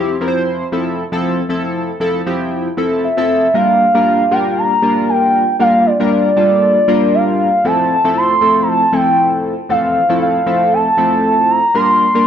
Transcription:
0.00 0.16 F3 medium
0.00 0.16 C4 medium
0.00 0.16 E4 medium
0.00 0.16 G4 loud
0.21 0.63 F3 loud
0.21 0.63 C4 medium
0.21 0.63 E4 medium
0.21 0.28 A#4 medium
0.28 0.66 C5 loud
0.72 1.03 F3 medium
0.72 1.03 C4 medium
0.72 1.03 E4 medium
0.72 1.04 A4 medium
1.12 1.42 F3 loud
1.12 1.42 C4 medium
1.12 1.42 E4 medium
1.12 1.42 A4 loud
1.49 1.91 F3 medium
1.49 1.91 C4 medium
1.49 1.91 E4 medium
1.49 1.91 A4 loud
2.00 2.21 F3 medium
2.00 2.21 C4 medium
2.00 2.22 E4 medium
2.00 2.22 A4 loud
2.26 2.68 F3 loud
2.26 2.68 C4 medium
2.26 2.68 E4 medium
2.26 2.68 G4 medium
2.77 3.08 F3 medium
2.77 3.08 C4 medium
2.77 3.08 E4 medium
2.77 3.09 A4 medium
3.04 3.58 E5 medium
3.17 3.47 F3 medium
3.17 3.47 C4 loud
3.17 3.47 E4 medium
3.17 3.47 A4 loud
3.54 3.85 G3 medium
3.54 3.85 A#3 medium
3.54 3.85 D4 medium
3.54 3.85 F4 medium
3.54 3.86 A#4 medium
3.54 4.34 F5 loud
3.95 4.24 G3 medium
3.95 4.24 A#3 medium
3.95 4.24 D4 medium
3.95 4.25 F4 medium
3.95 4.25 A#4 medium
4.31 4.73 G3 medium
4.31 4.73 A#3 medium
4.31 4.73 D4 medium
4.31 4.73 F4 medium
4.31 4.73 A#4 medium
4.31 4.60 G5 medium
4.58 5.09 A#5 loud
4.82 5.44 G3 medium
4.82 5.44 A#3 medium
4.82 5.44 D4 medium
4.82 5.45 F4 medium
4.82 5.45 A#4 medium
5.09 5.56 G5 medium
5.59 5.90 G3 medium
5.59 5.91 A#3 medium
5.59 5.91 D4 medium
5.59 5.91 F4 medium
5.59 5.91 A#4 medium
5.59 5.88 F5 loud
5.86 6.11 D5 medium
6.00 6.29 G3 medium
6.00 6.29 A#3 medium
6.00 6.30 D4 medium
6.00 6.30 F4 medium
6.00 6.30 A#4 medium
6.12 7.16 D5 loud
6.37 6.78 G3 medium
6.37 6.78 A#3 medium
6.37 6.78 D4 medium
6.37 6.79 F4 medium
6.37 6.79 A4 medium
6.88 7.50 G3 loud
6.88 7.50 A#3 medium
6.88 7.50 D4 medium
6.88 7.50 F4 medium
6.88 7.50 A#4 medium
7.15 7.67 F5 medium
7.65 7.95 F3 medium
7.65 7.96 A3 medium
7.65 7.96 C4 medium
7.65 7.96 E4 medium
7.65 7.96 A4 medium
7.65 8.17 A5 loud
8.04 8.34 F3 medium
8.04 8.34 A3 medium
8.04 8.34 C4 medium
8.04 8.35 E4 medium
8.04 8.35 A4 medium
8.17 8.64 C6 loud
8.41 8.83 F3 medium
8.41 8.83 A3 medium
8.41 8.83 C4 medium
8.41 8.83 E4 medium
8.41 8.84 A4 medium
8.62 8.70 A#5 medium
8.68 8.95 A5 loud
8.92 9.54 F3 medium
8.92 9.54 A3 medium
8.92 9.55 C4 medium
8.92 9.55 E4 medium
8.92 9.55 A4 medium
8.92 9.45 G5 loud
9.69 10.01 E3 medium
9.69 10.00 F3 medium
9.69 10.01 A3 medium
9.69 10.01 C4 medium
9.69 10.01 A4 medium
9.69 10.18 F5 loud
10.09 10.39 F3 medium
10.09 10.39 A3 medium
10.09 10.39 C4 medium
10.09 10.40 E4 medium
10.09 10.40 A4 medium
10.22 10.75 F5 medium
10.46 10.88 F3 medium
10.46 10.88 A3 medium
10.46 10.88 C4 medium
10.46 10.89 E4 medium
10.46 10.89 A4 medium
10.74 11.52 A5 loud
10.97 11.59 F3 medium
10.97 11.60 A3 medium
10.97 11.60 C4 medium
10.97 11.60 E4 medium
10.97 11.60 A4 medium
11.50 11.77 A#5 loud
11.74 12.06 G3 medium
11.74 12.06 A#3 medium
11.74 12.06 D4 medium
11.74 12.06 F4 medium
11.74 12.06 A#4 medium
11.74 12.26 C6 loud
12.15 12.26 G3 medium
12.15 12.26 A#3 medium
12.15 12.26 D4 medium
12.15 12.26 F4 medium
12.15 12.26 A#4 medium

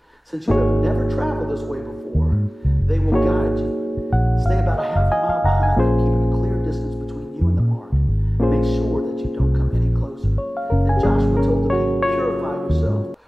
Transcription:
0.48 1.95 G#1 medium
0.48 3.08 A#3 medium
0.48 3.09 D#4 medium
0.48 3.09 F#4 medium
0.48 3.10 G#4 medium
0.48 3.10 C#5 medium
2.15 2.30 D#2 medium
2.32 2.45 G#2 medium
2.65 2.78 C#2 medium
2.80 3.13 F#1 medium
3.12 3.68 G#1 medium
3.12 5.72 A#3 medium
3.12 5.73 D#4 medium
3.12 5.73 F#4 medium
3.12 5.74 G#4 medium
3.12 5.74 C#5 medium
3.97 muted fingered electric bass stroke soft
4.12 4.40 A#1 medium
4.12 4.43 F#5 medium
4.45 4.73 G#1 medium
4.45 4.76 F5 medium
4.78 4.95 D#5 medium
4.95 5.08 F#1 medium
4.95 5.10 F5 medium
5.12 5.28 D#5 medium
5.12 5.42 G#5 medium
5.29 5.44 F5 medium
5.29 muted fingered electric bass stroke soft
5.44 5.72 F#1 medium
5.44 5.62 F#5 medium
5.44 5.75 A#5 medium
5.63 5.94 G#5 medium
5.76 7.23 A#1 medium
5.76 8.36 A#3 medium
5.76 8.37 C#4 medium
5.76 8.37 F4 medium
5.76 8.38 G#4 medium
5.76 8.38 C5 medium
7.41 7.56 F2 medium
7.59 7.72 A#2 medium
7.92 8.05 C#2 medium
8.07 8.41 G#1 medium
8.40 8.96 A#1 medium
8.40 10.34 A#3 medium
8.40 10.34 C#4 medium
8.40 10.35 F4 medium
8.40 10.35 G#4 medium
8.40 10.36 C5 medium
9.25 muted fingered electric bass stroke soft
9.40 9.67 C2 medium
9.73 10.00 A#1 medium
10.24 10.36 G#1 medium
10.38 10.55 C#5 medium
10.57 10.88 F5 medium
10.70 10.99 F#1 medium
10.70 10.97 C#4 medium
10.70 10.98 A#4 medium
10.89 11.21 G#5 medium
10.97 11.04 G4 medium
11.03 12.50 G#1 medium
11.03 11.49 C#3 soft
11.03 11.49 F#3 soft
11.03 11.50 A#3 medium
11.03 11.36 C#4 medium
11.03 11.38 G#4 medium
11.37 11.69 C#4 medium
11.37 11.71 A#4 medium
11.70 11.87 F#4 medium
11.70 11.85 C#5 medium
12.03 13.14 F4 medium
12.03 13.14 C#5 medium
12.70 12.84 D#2 medium
12.87 13.00 G#2 medium

